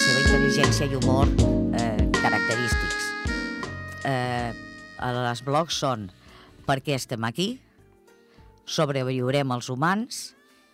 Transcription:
0.00 0.26 G#3 medium
0.00 0.27 A#3 medium
0.00 0.29 C#4 medium
0.00 0.66 F4 medium
0.00 0.98 C#5 loud
0.26 0.64 G#3 medium
0.26 0.64 A#3 medium
0.26 0.65 C#4 medium
0.26 kick medium
0.26 closed hi-hat soft
0.30 0.66 G#4 medium
0.63 0.97 A1 medium
0.63 cross-stick loud
0.63 closed hi-hat medium
1.01 1.35 G1 medium
1.01 1.31 G3 medium
1.01 1.32 B3 medium
1.01 1.33 C#4 medium
1.01 closed hi-hat medium
1.05 1.33 E4 medium
1.23 kick medium
1.23 cross-stick soft
1.38 1.90 G#1 medium
1.38 1.83 F#3 medium
1.38 1.84 A#3 medium
1.38 1.84 C#4 medium
1.38 kick medium
1.38 closed hi-hat medium
1.43 1.85 D#4 loud
1.78 closed hi-hat medium
1.97 2.11 F#1 soft
1.97 2.98 F#3 medium
1.97 2.98 A#3 soft
1.97 2.99 C#4 medium
1.97 kick medium
2.01 3.00 D#4 medium
2.14 2.55 A#4 medium
2.14 cross-stick loud
2.14 closed hi-hat medium
2.51 3.27 G#4 medium
2.51 closed hi-hat medium
2.72 kick medium
2.90 closed hi-hat medium
3.25 4.15 F#3 medium
3.25 4.16 A#3 medium
3.25 3.35 B3 soft
3.25 3.62 A#4 medium
3.25 kick medium
3.25 closed hi-hat soft
3.30 4.17 D#4 medium
3.36 4.20 C#4 medium
3.63 3.97 F#1 medium
3.63 6.61 D#5 medium
3.63 cross-stick loud
3.63 closed hi-hat medium
4.01 closed hi-hat medium
4.23 4.37 G1 medium
4.23 cross-stick soft
4.38 4.90 G#1 medium
4.38 5.56 F#3 medium
4.38 5.56 A#3 medium
4.38 5.57 C#4 medium
4.38 kick loud
4.38 closed hi-hat medium
4.43 5.58 D#4 medium
4.78 closed hi-hat soft
4.99 5.11 B1 soft
4.99 kick medium
5.14 cross-stick medium
5.14 closed hi-hat medium
5.52 closed hi-hat medium
5.72 kick medium
5.91 closed hi-hat medium
6.12 6.25 B1 medium
6.26 6.45 A#1 medium
6.26 6.63 F#3 medium
6.26 6.64 A#3 medium
6.26 6.65 C#4 medium
6.26 kick medium
6.26 closed hi-hat soft
6.30 6.66 F#4 medium
6.49 6.63 G#1 medium
6.49 cross-stick soft
6.64 6.83 G#1 medium
6.64 cross-stick loud
6.64 closed hi-hat medium
7.01 7.20 A1 medium
7.01 7.31 F#3 medium
7.01 7.32 A3 medium
7.01 7.32 C4 medium
7.01 closed hi-hat medium
7.05 7.33 D#4 medium
7.23 7.37 G#1 medium
7.23 kick medium
7.23 cross-stick soft

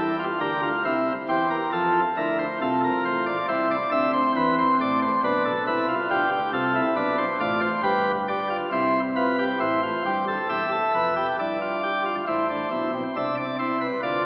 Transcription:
0.00 0.24 E2 medium
0.00 0.24 E3 medium
0.00 0.16 E4 medium
0.00 0.24 G4 medium
0.19 0.38 F4 medium
0.41 0.68 D2 medium
0.41 0.68 D3 medium
0.41 0.60 G4 medium
0.41 0.68 A#4 medium
0.63 0.82 F4 medium
0.85 1.12 C2 medium
0.85 1.12 C3 medium
0.85 1.12 E4 medium
0.85 1.12 C5 medium
1.29 1.56 E2 medium
1.29 1.56 E3 medium
1.29 1.56 G4 medium
1.29 1.48 C5 medium
1.50 1.70 A#4 medium
1.72 2.00 F2 medium
1.72 2.00 F3 medium
1.72 2.00 F4 medium
1.72 2.00 A4 medium
2.17 2.45 D2 medium
2.17 2.44 D3 medium
2.17 2.44 E4 medium
2.17 2.36 A#4 medium
2.39 2.58 C5 medium
2.61 2.89 C2 medium
2.61 2.89 C3 medium
2.61 3.37 F4 medium
2.61 2.80 A4 medium
2.84 3.03 A#4 medium
3.05 3.32 A1 medium
3.05 3.32 A2 medium
3.05 3.24 C5 medium
3.26 3.45 D5 medium
3.48 3.75 C2 medium
3.48 3.76 C3 medium
3.48 3.76 E4 medium
3.48 3.67 C5 medium
3.71 3.90 D5 medium
3.92 4.19 D2 medium
3.92 4.19 D3 medium
3.92 5.05 C4 medium
3.92 4.11 E5 medium
4.13 4.32 C5 medium
4.36 4.63 E2 medium
4.36 4.63 E3 medium
4.36 4.55 B4 medium
4.59 4.77 C5 medium
4.81 5.08 A1 medium
4.81 5.07 A2 medium
4.81 4.99 D5 medium
5.02 5.21 C5 medium
5.24 5.51 B1 medium
5.24 5.51 B2 medium
5.24 5.51 D4 medium
5.24 5.42 B4 medium
5.45 5.64 A4 medium
5.67 5.94 C2 medium
5.67 5.94 C3 medium
5.67 5.94 E4 medium
5.67 5.86 B4 medium
5.89 6.07 F4 medium
6.10 6.37 D2 medium
6.10 6.37 D3 medium
6.10 6.29 F4 medium
6.10 6.30 G4 medium
6.32 6.50 G4 medium
6.53 6.80 C2 medium
6.53 6.81 C3 medium
6.53 6.72 F4 medium
6.53 6.81 A4 medium
6.75 6.94 E4 medium
6.96 7.24 B1 medium
6.96 7.24 B2 medium
6.96 7.24 D4 medium
6.96 7.16 B4 medium
7.18 7.38 C5 medium
7.40 7.68 A1 medium
7.40 7.68 A2 medium
7.40 7.68 F4 medium
7.40 7.60 D5 medium
7.61 7.81 C5 medium
7.83 8.60 G1 medium
7.83 8.60 G2 medium
7.83 8.11 G4 medium
7.83 8.11 B4 medium
8.28 8.47 G4 medium
8.28 8.56 D5 medium
8.50 8.69 F4 medium
8.72 9.49 C2 medium
8.72 9.49 C3 medium
8.72 9.00 E4 medium
8.72 9.00 C5 medium
9.16 9.36 F4 medium
9.16 9.44 B4 medium
9.39 9.58 G4 medium
9.60 9.88 A1 medium
9.60 9.88 A2 medium
9.60 9.80 E4 medium
9.60 10.37 C5 medium
9.83 10.03 F4 medium
10.06 10.33 G1 medium
10.06 10.33 G2 medium
10.06 10.25 G4 medium
10.28 10.47 A4 medium
10.49 10.77 E1 medium
10.49 10.77 E2 medium
10.49 10.69 G4 medium
10.49 11.26 E5 medium
10.72 10.91 A4 medium
10.95 11.22 F1 soft
10.95 11.22 F2 soft
10.95 11.14 B4 medium
11.16 11.36 G4 medium
11.39 12.15 G1 medium
11.39 12.15 G2 soft
11.39 11.58 E4 medium
11.39 12.15 D5 medium
11.61 11.80 F4 medium
11.83 12.02 G4 medium
12.05 12.24 F4 medium
12.27 12.55 A1 medium
12.27 12.55 A2 medium
12.27 12.46 E4 medium
12.27 13.03 C5 medium
12.50 12.68 D4 medium
12.71 12.99 B1 medium
12.71 12.99 B2 soft
12.71 12.90 E4 medium
12.94 13.13 C4 medium
13.16 13.91 C2 medium
13.16 13.91 C3 medium
13.16 13.43 D4 medium
13.16 13.35 E5 medium
13.37 13.56 D5 medium
13.59 13.86 E4 medium
13.59 13.78 C5 medium
13.81 14.00 B4 medium
14.03 14.25 D2 medium
14.03 14.25 D3 medium
14.03 14.25 F4 medium
14.03 14.22 D5 medium

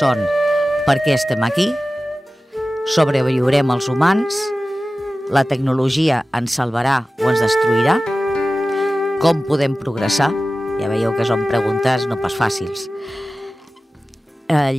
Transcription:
0.00 1.87 D#3 medium
0.00 0.16 D#5 medium
0.15 0.79 D5 medium
0.79 0.92 D5 medium
0.92 1.45 D#5 medium
1.48 2.14 D5 medium
2.53 3.39 A4 medium
3.42 4.31 G4 medium
4.31 4.55 G#4 medium
4.55 4.81 G4 medium
4.81 5.05 G#4 medium
5.05 5.93 G4 medium
7.19 8.08 A4 loud
8.06 9.96 G3 soft
8.06 9.87 G4 medium
8.35 10.02 D4 soft
9.97 13.41 G3 soft
10.03 13.47 D4 soft
10.08 13.52 G4 soft
10.08 13.49 G4 medium

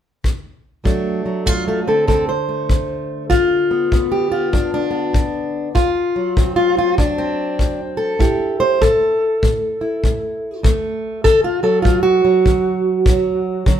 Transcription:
0.24 kick medium
0.84 1.41 D2 medium
0.84 1.24 F#3 soft
0.84 1.46 A3 soft
0.84 1.88 D4 soft
0.84 kick medium
1.26 1.87 F#3 soft
1.46 2.04 D2 medium
1.46 1.53 A3 medium
1.46 1.67 F4 medium
1.46 kick medium
1.68 1.79 A3 medium
1.68 1.88 F4 medium
1.88 5.77 D3 soft
1.88 2.06 C4 medium
1.88 2.07 A4 medium
2.08 2.66 D2 medium
2.08 2.28 C4 medium
2.08 2.28 A4 medium
2.08 kick medium
2.29 3.23 C5 medium
2.49 3.29 A3 soft
2.69 3.27 D2 medium
2.69 kick medium
3.30 3.87 G2 medium
3.30 4.30 F4 medium
3.30 kick medium
3.71 3.92 B3 soft
3.92 4.49 G2 medium
3.92 4.30 B3 soft
3.92 kick medium
4.12 4.53 G4 medium
4.31 4.89 B3 soft
4.31 5.14 F4 medium
4.53 5.10 G2 medium
4.53 4.73 D4 medium
4.53 kick medium
4.74 5.68 D4 medium
4.91 5.72 B3 soft
5.13 5.70 G2 medium
5.13 kick medium
5.75 6.32 D2 medium
5.75 6.55 F4 medium
5.75 kick medium
6.16 8.19 F#3 soft
6.37 6.93 D2 medium
6.37 6.75 C4 soft
6.37 kick medium
6.56 6.77 F4 medium
6.77 7.17 C4 soft
6.77 6.98 F4 medium
6.98 7.55 D2 medium
6.98 7.79 D4 medium
6.98 kick medium
7.18 8.12 C4 medium
7.59 8.15 D2 medium
7.59 kick medium
7.97 8.58 A4 medium
8.19 8.76 A2 medium
8.19 9.80 E4 soft
8.19 8.81 G4 soft
8.19 kick medium
8.60 8.82 C5 medium
8.81 9.37 A2 medium
8.81 10.64 A4 medium
8.81 kick medium
9.43 9.99 A2 medium
9.43 kick medium
9.81 10.61 E4 soft
10.04 10.60 A2 medium
10.04 kick medium
10.63 11.19 D2 medium
10.63 11.24 A3 soft
10.63 kick medium
11.24 11.81 D3 medium
11.24 11.44 A4 loud
11.24 kick medium
11.44 11.63 F4 medium
11.63 12.24 F#3 soft
11.63 11.82 A4 medium
11.82 12.40 A2 medium
11.82 12.02 F4 medium
11.82 kick medium
12.03 13.80 F#4 medium
12.25 13.09 F#3 soft
12.46 13.02 D3 medium
12.46 kick medium
13.06 13.63 D2 medium
13.06 13.67 F#3 soft
13.06 kick medium
13.66 13.80 D3 medium
13.66 13.80 F#3 soft
13.66 kick medium

